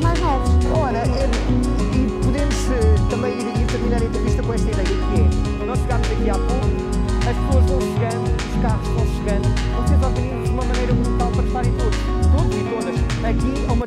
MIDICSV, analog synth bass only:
0, 0, Header, 1, 2, 480
1, 0, Start_track
1, 0, Key_signature, 5, "minor"
1, 0, Tempo, 588235
1, 1571, Time_signature, 4, 2, 24, 8
1, 11275, End_track
2, 0, Start_track
2, 0, Title_t, "Analog synth bass"
2, 0, Program_c, 0, 38
2, 26, Note_on_c, 0, 32, 84
2, 341, Note_off_c, 0, 32, 0
2, 377, Note_on_c, 0, 39, 105
2, 478, Note_off_c, 0, 39, 0
2, 502, Note_on_c, 0, 30, 98
2, 592, Note_off_c, 0, 30, 0
2, 985, Note_on_c, 0, 32, 80
2, 1541, Note_off_c, 0, 32, 0
2, 1574, Note_on_c, 0, 32, 93
2, 1903, Note_off_c, 0, 32, 0
2, 1946, Note_on_c, 0, 32, 84
2, 2261, Note_off_c, 0, 32, 0
2, 2296, Note_on_c, 0, 39, 107
2, 2398, Note_off_c, 0, 39, 0
2, 2425, Note_on_c, 0, 30, 105
2, 2513, Note_off_c, 0, 30, 0
2, 2899, Note_on_c, 0, 32, 75
2, 3458, Note_off_c, 0, 32, 0
2, 3490, Note_on_c, 0, 32, 94
2, 3820, Note_off_c, 0, 32, 0
2, 3857, Note_on_c, 0, 32, 78
2, 4177, Note_off_c, 0, 32, 0
2, 4210, Note_on_c, 0, 39, 106
2, 4314, Note_off_c, 0, 39, 0
2, 4337, Note_on_c, 0, 30, 106
2, 4429, Note_off_c, 0, 30, 0
2, 4821, Note_on_c, 0, 32, 81
2, 5379, Note_off_c, 0, 32, 0
2, 5410, Note_on_c, 0, 32, 85
2, 5741, Note_off_c, 0, 32, 0
2, 5780, Note_on_c, 0, 32, 86
2, 6098, Note_off_c, 0, 32, 0
2, 6129, Note_on_c, 0, 39, 102
2, 6234, Note_off_c, 0, 39, 0
2, 6256, Note_on_c, 0, 30, 109
2, 6349, Note_off_c, 0, 30, 0
2, 6738, Note_on_c, 0, 32, 81
2, 7297, Note_off_c, 0, 32, 0
2, 7328, Note_on_c, 0, 32, 87
2, 7659, Note_off_c, 0, 32, 0
2, 7696, Note_on_c, 0, 32, 78
2, 8016, Note_off_c, 0, 32, 0
2, 8047, Note_on_c, 0, 39, 106
2, 8153, Note_off_c, 0, 39, 0
2, 8180, Note_on_c, 0, 30, 105
2, 8271, Note_off_c, 0, 30, 0
2, 8661, Note_on_c, 0, 32, 81
2, 9219, Note_off_c, 0, 32, 0
2, 9249, Note_on_c, 0, 32, 92
2, 9580, Note_off_c, 0, 32, 0
2, 9622, Note_on_c, 0, 32, 88
2, 9939, Note_off_c, 0, 32, 0
2, 9966, Note_on_c, 0, 39, 107
2, 10073, Note_off_c, 0, 39, 0
2, 10098, Note_on_c, 0, 30, 108
2, 10190, Note_off_c, 0, 30, 0
2, 10578, Note_on_c, 0, 32, 85
2, 11137, Note_off_c, 0, 32, 0
2, 11169, Note_on_c, 0, 32, 91
2, 11275, Note_off_c, 0, 32, 0
2, 11275, End_track
0, 0, End_of_file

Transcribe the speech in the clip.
mais novos. É E podemos uh, também ir, ir terminando a entrevista com esta ideia que é, nós chegámos aqui há pouco, as pessoas vão chegando, os carros vão chegando, vocês organizam-se de uma maneira brutal para estarem todos, todos e todas, aqui a uma